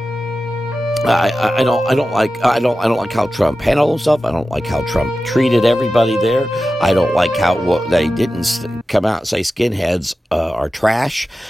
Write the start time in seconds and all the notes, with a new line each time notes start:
Already playing: A#1 A#4
0.72 D5
1.25 D5
1.31 C5
1.90 A#4
2.28 A#1
4.60 A#4
5.16 C5
6.61 D5
6.81 A#1
7.02 C5
7.19 C5
7.33 D5
7.43 A#4
7.55 A#4
7.96 A#3